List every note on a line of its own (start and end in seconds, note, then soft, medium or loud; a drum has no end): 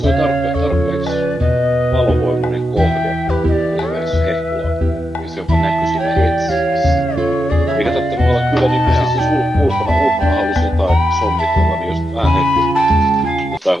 0.04 1.36 C#3 medium
0.04 0.56 C#5 medium
0.04 0.56 F5 medium
0.04 bombo low medium
0.54 1.08 A4 medium
0.54 1.07 C#5 medium
0.54 bombo low soft
0.71 1.38 F3 soft
0.71 1.39 F4 medium
0.71 bombo low medium
1.05 1.39 B4 medium
1.05 1.11 D#5 medium
1.05 bombo rim soft
1.10 1.40 D5 medium
1.40 2.73 B2 medium
1.40 2.38 B4 medium
1.40 2.39 D#5 medium
1.40 bombo low medium
1.92 bombo low soft
2.08 2.75 B3 soft
2.08 2.75 D#4 soft
2.08 2.75 F#4 soft
2.08 bombo low medium
2.44 bombo rim soft
2.76 4.09 E3 medium
2.76 3.30 E5 medium
2.76 3.31 G5 loud
2.76 bombo low medium
3.28 3.45 G4 medium
3.28 3.46 B4 medium
3.28 bombo low medium
3.44 4.11 B3 soft
3.44 4.11 E4 soft
3.44 4.11 G4 medium
3.44 3.77 G4 medium
3.44 bombo low medium
3.48 3.53 D#5 medium
3.52 3.78 D5 medium
3.79 5.11 B4 medium
3.79 5.12 E5 medium
3.79 bombo rim soft
4.13 5.45 E3 medium
4.13 bombo low medium
4.64 bombo low soft
4.81 5.47 B3 soft
4.81 5.47 E4 soft
4.81 5.47 G4 soft
4.81 bombo low medium
5.15 bombo rim soft
5.48 6.80 E3 medium
5.48 6.00 E5 medium
5.48 5.54 B5 medium
5.48 bombo low medium
5.53 6.00 A5 medium
5.83 6.16 E4 soft
5.98 6.51 D5 medium
5.98 6.50 G5 medium
6.16 6.49 G4 medium
6.16 bombo low medium
6.49 6.83 G4 soft
6.49 7.18 C#5 medium
6.49 7.17 F5 medium
6.84 8.15 C#3 medium
6.84 bombo low medium
7.16 7.51 F4 medium
7.16 7.51 A4 medium
7.16 7.52 C#5 medium
7.49 7.68 G#4 medium
7.49 7.85 G#4 medium
7.49 7.69 D5 medium
7.49 bombo low medium
7.67 7.83 C#5 medium
7.67 7.83 E5 medium
7.84 8.19 F4 soft
7.84 8.19 D5 medium
7.84 8.19 F5 medium
8.17 9.50 B2 medium
8.17 8.67 D#5 medium
8.17 8.70 F#5 medium
8.17 bombo low medium
8.53 8.86 D#4 medium
8.67 9.20 D#5 medium
8.67 9.20 A5 loud
8.87 9.20 F#4 medium
8.87 bombo low medium
9.18 9.53 D#4 soft
9.18 9.47 D5 medium
9.18 9.69 G5 loud
9.54 10.85 G2 medium
9.54 bombo low medium
9.70 9.89 G5 medium
9.70 9.87 B5 medium
9.86 10.21 B3 medium
9.86 10.19 E5 medium
9.86 10.19 A5 loud
9.86 bombo low medium
10.20 10.55 D4 medium
10.20 10.68 D5 medium
10.20 10.68 G5 medium
10.20 bombo low medium
10.56 10.88 B3 soft
10.56 bombo rim soft
10.56 bombo low medium
10.72 bombo low medium
10.88 12.20 E2 medium
10.88 11.39 G5 medium
10.88 11.41 B5 loud
10.88 bombo low medium
11.23 11.56 E3 soft
11.38 11.89 E5 medium
11.38 11.90 A5 medium
11.56 11.89 G3 medium
11.56 bombo low medium
11.90 12.22 E3 soft
12.23 13.54 C#3 medium
12.23 12.71 G#5 medium
12.23 12.71 B5 loud
12.23 bombo low medium
12.56 12.89 F4 medium
12.75 13.21 G5 medium
12.75 13.21 A5 loud
12.90 13.23 G#3 medium
12.90 bombo low medium
13.24 13.56 F4 soft
13.24 13.49 F5 medium
13.24 13.49 G#5 medium
13.50 13.57 F5 medium
13.50 13.57 A5 medium